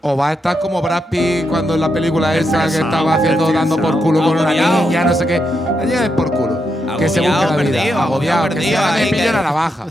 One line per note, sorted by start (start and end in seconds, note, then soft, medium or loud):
0.46 0.53 D#5 medium
0.53 0.86 D5 medium
0.84 1.19 F5 medium
1.17 3.10 C2 soft
1.17 2.14 G4 soft
1.17 1.52 D#5 medium
1.35 1.67 D#3 soft
1.50 2.16 G2 soft
1.50 1.81 D5 soft
1.69 1.99 D#3 soft
1.84 2.79 C3 soft
1.84 2.51 D#5 medium
2.01 2.32 D#3 soft
2.18 2.47 G2 soft
2.33 2.63 D#3 soft
2.47 3.11 G2 soft
2.47 3.14 G5 medium
2.65 2.95 D#3 soft
2.80 3.12 C3 soft
2.96 3.12 D#3 soft
3.12 5.00 G#2 soft
3.12 4.37 C5 medium
3.12 4.44 G#5 medium
3.29 3.59 C4 soft
3.44 4.07 D#3 soft
3.60 3.92 C4 soft
3.77 4.71 G#3 soft
3.93 4.23 C4 soft
4.09 4.40 D#3 medium
4.25 4.55 C4 soft
4.39 5.03 D#3 soft
4.39 4.73 D#5 medium
4.56 4.87 C4 soft
4.71 5.03 G#3 soft
4.71 5.05 G5 medium
4.88 5.04 C4 soft
5.02 6.95 F2 medium
5.02 5.96 C5 medium
5.02 5.37 F5 medium
5.20 5.51 C4 soft
5.34 5.98 C3 soft
5.34 5.65 D#5 medium
5.52 5.82 C4 soft
5.66 6.64 G3 soft
5.66 6.34 F5 medium
5.84 6.15 C4 soft
5.99 6.31 C3 medium
6.17 6.47 C4 soft
6.32 6.97 C3 soft
6.32 7.01 D#5 medium
6.49 6.81 C4 soft
6.65 6.98 G3 soft
6.82 6.99 C4 soft
6.97 7.62 G2 soft
6.97 8.28 G4 soft
6.97 8.30 D5 medium
7.15 7.47 C4 soft
7.32 7.64 D3 soft
7.49 7.64 C4 soft
7.64 8.95 G2 soft
7.81 8.12 B3 soft
7.98 8.65 D3 soft
8.14 8.48 B3 soft
8.32 8.98 G3 soft
8.32 8.67 D5 soft
8.49 8.82 B3 soft
8.65 8.99 D3 soft
8.65 9.00 F5 soft
8.83 9.00 B3 soft
8.99 9.42 F2 soft
8.99 9.42 G#4 soft
8.99 9.34 D#5 medium
9.17 9.42 C4 soft
9.32 9.42 C3 soft
9.32 9.42 D5 soft